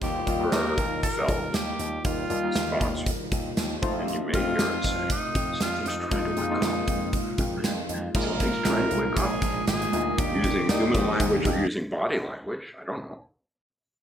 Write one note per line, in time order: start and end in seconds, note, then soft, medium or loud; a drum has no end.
0.01 0.20 D#2 loud
0.01 0.74 D#3 medium
0.01 0.18 G3 medium
0.01 0.18 A#3 medium
0.01 0.19 D#4 medium
0.01 0.19 F4 medium
0.01 0.49 G4 medium
0.01 kick loud
0.01 closed hi-hat medium
0.26 0.45 D#2 medium
0.26 0.35 G3 medium
0.26 0.35 A#3 medium
0.26 0.36 D#4 medium
0.26 0.36 F4 medium
0.26 kick medium
0.26 closed hi-hat medium
0.40 1.02 G3 medium
0.40 1.03 A#3 medium
0.40 1.03 D#4 medium
0.40 1.03 F4 medium
0.52 0.71 D#2 medium
0.52 1.00 A#4 loud
0.52 snare loud
0.52 closed hi-hat medium
0.78 1.06 D#2 medium
0.78 kick medium
0.78 closed hi-hat medium
1.03 1.56 A#4 loud
1.03 kick medium
1.03 closed hi-hat medium
1.28 1.47 D#2 medium
1.28 kick medium
1.28 closed hi-hat medium
1.54 1.72 D#2 medium
1.54 2.05 G4 medium
1.54 snare medium
1.54 closed hi-hat medium
1.79 1.98 D#2 medium
1.79 closed hi-hat medium
2.05 2.23 D#2 loud
2.05 2.77 D#3 medium
2.05 2.22 G3 medium
2.05 2.22 A#3 medium
2.05 2.22 D#4 medium
2.05 3.03 F4 medium
2.05 2.22 F4 medium
2.05 kick loud
2.05 closed hi-hat medium
2.30 2.48 D#2 medium
2.30 2.39 G3 medium
2.30 2.39 A#3 medium
2.30 2.39 D#4 medium
2.30 2.39 F4 medium
2.30 closed hi-hat medium
2.44 3.06 G3 medium
2.44 3.06 A#3 medium
2.44 3.06 D#4 medium
2.44 3.07 F4 medium
2.55 2.74 D#2 medium
2.55 snare loud
2.55 closed hi-hat medium
2.81 3.10 D#2 medium
2.81 kick medium
2.81 closed hi-hat medium
3.06 kick medium
3.06 closed hi-hat loud
3.32 3.50 D#2 medium
3.32 kick medium
3.32 closed hi-hat medium
3.57 3.76 D#2 medium
3.57 snare medium
3.57 closed hi-hat medium
3.82 4.20 F2 medium
3.82 4.24 A3 medium
3.82 4.24 C4 medium
3.82 4.24 D#4 medium
3.82 4.25 F4 medium
3.82 kick loud
3.82 closed hi-hat medium
4.08 closed hi-hat medium
4.33 4.52 F2 loud
4.33 4.42 A3 medium
4.33 4.42 C4 medium
4.33 4.42 D#4 medium
4.33 4.43 F4 medium
4.33 5.07 F4 loud
4.33 kick medium
4.33 closed hi-hat medium
4.47 5.09 A3 medium
4.47 5.10 C4 medium
4.47 5.10 D#4 medium
4.47 5.10 F4 medium
4.59 4.77 F2 medium
4.59 snare loud
4.59 closed hi-hat medium
4.84 5.13 F2 medium
4.84 kick medium
4.84 closed hi-hat medium
5.10 5.58 D#4 medium
5.10 kick medium
5.10 closed hi-hat medium
5.35 5.54 F2 medium
5.35 kick medium
5.35 closed hi-hat medium
5.60 5.79 F2 medium
5.60 5.85 F4 medium
5.60 snare medium
5.60 closed hi-hat medium
5.86 6.04 F2 medium
5.86 7.61 D#4 medium
5.86 closed hi-hat medium
6.11 6.30 F2 loud
6.11 6.28 G#3 medium
6.11 6.28 A#3 medium
6.11 6.29 D#4 medium
6.11 6.29 F4 medium
6.11 kick loud
6.11 closed hi-hat medium
6.37 6.55 F2 medium
6.37 6.46 G#3 medium
6.37 6.46 A#3 medium
6.37 6.46 D#4 medium
6.37 6.46 F4 medium
6.37 closed hi-hat medium
6.50 7.13 G#3 medium
6.50 7.13 A#3 medium
6.50 7.13 D#4 medium
6.50 7.13 F4 medium
6.62 6.81 F2 loud
6.62 snare loud
6.62 closed hi-hat medium
6.88 7.16 F2 medium
6.88 kick medium
6.88 closed hi-hat medium
7.13 kick medium
7.13 closed hi-hat medium
7.38 7.57 F2 medium
7.38 kick medium
7.38 closed hi-hat medium
7.64 7.82 F2 loud
7.64 snare medium
7.64 closed hi-hat medium
7.89 8.08 F2 medium
7.89 closed hi-hat medium
8.14 8.51 A#1 loud
8.14 8.87 A#2 medium
8.14 8.47 G#3 medium
8.14 10.16 G#3 medium
8.14 11.68 A#3 medium
8.14 8.47 A#3 medium
8.14 10.16 D#4 medium
8.14 8.47 D#4 medium
8.14 8.48 F4 medium
8.14 9.19 A#4 loud
8.14 kick loud
8.14 crash medium
8.40 kick medium
8.40 closed hi-hat medium
8.65 8.84 A#1 medium
8.65 9.30 G#3 medium
8.65 9.30 A#3 medium
8.65 9.31 D#4 medium
8.65 9.31 F4 medium
8.65 snare loud
8.65 closed hi-hat medium
8.91 9.10 C2 medium
8.91 closed hi-hat medium
9.17 9.35 A#1 loud
9.17 9.67 G#4 loud
9.17 kick medium
9.17 closed hi-hat medium
9.42 9.60 A#1 medium
9.42 kick medium
9.42 closed hi-hat medium
9.67 9.86 G#1 medium
9.67 10.20 G#4 medium
9.67 snare loud
9.67 closed hi-hat medium
9.82 closed hi-hat medium
9.92 10.11 D2 medium
9.92 10.09 G#3 medium
9.92 10.10 A#3 medium
9.92 10.10 D#4 medium
9.92 10.10 F4 medium
9.92 closed hi-hat medium
10.18 10.55 D#2 loud
10.18 10.91 D#3 medium
10.18 11.68 D#3 medium
10.18 10.50 A#3 medium
10.18 10.51 D4 medium
10.18 10.51 D#4 medium
10.18 10.68 G4 medium
10.18 10.51 G4 medium
10.18 11.68 G4 medium
10.18 11.68 D5 medium
10.18 kick loud
10.18 closed hi-hat medium
10.44 kick medium
10.44 closed hi-hat medium
10.69 10.87 D#2 medium
10.69 11.33 A#3 medium
10.69 11.67 D#4 medium
10.69 11.34 D#4 medium
10.69 11.34 G4 medium
10.69 11.34 D5 medium
10.69 snare loud
10.69 closed hi-hat medium
10.95 11.13 F2 medium
10.95 kick medium
10.95 closed hi-hat medium
11.20 11.38 D#2 loud
11.20 kick medium
11.20 closed hi-hat loud
11.45 11.64 D#2 medium
11.45 kick medium
11.45 closed hi-hat medium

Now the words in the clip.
heard, felt, sponsored. And you may hear it saying, something's trying to wake up. something's trying to wake up. Using human language or using body language, I don't know.